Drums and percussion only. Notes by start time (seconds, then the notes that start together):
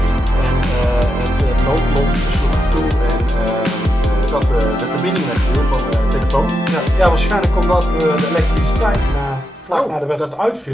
0.08 closed hi-hat
0.18 kick
0.27 closed hi-hat
0.45 closed hi-hat
0.64 snare, closed hi-hat
0.83 kick, closed hi-hat
1.02 kick, closed hi-hat
1.21 closed hi-hat
1.26 closed hi-hat
1.40 kick, closed hi-hat
1.59 closed hi-hat
1.77 closed hi-hat
1.96 closed hi-hat
2.15 snare, closed hi-hat
2.34 kick, snare, closed hi-hat
2.53 kick, closed hi-hat
2.72 closed hi-hat
2.77 closed hi-hat
2.91 kick, closed hi-hat
3.10 closed hi-hat
3.20 kick
3.29 closed hi-hat
3.47 closed hi-hat
3.66 snare, closed hi-hat
3.85 kick, closed hi-hat
4.04 kick, closed hi-hat
4.23 closed hi-hat
4.28 closed hi-hat
4.42 kick, closed hi-hat
4.61 closed hi-hat
4.79 closed hi-hat
4.98 closed hi-hat
5.17 snare, closed hi-hat
5.36 kick, snare, closed hi-hat
5.55 kick, closed hi-hat
5.74 closed hi-hat
5.79 closed hi-hat
5.93 kick, closed hi-hat
6.11 closed hi-hat
6.22 kick
6.30 closed hi-hat
6.49 closed hi-hat
6.68 snare, closed hi-hat
6.87 kick, closed hi-hat
7.06 kick, closed hi-hat
7.25 closed hi-hat
7.30 closed hi-hat
7.44 kick, closed hi-hat
7.62 closed hi-hat
7.73 kick
7.81 closed hi-hat
8.00 closed hi-hat
8.19 snare, closed hi-hat
8.38 kick, snare, closed hi-hat
8.57 kick, closed hi-hat
8.76 kick, closed hi-hat
8.81 closed hi-hat
8.95 kick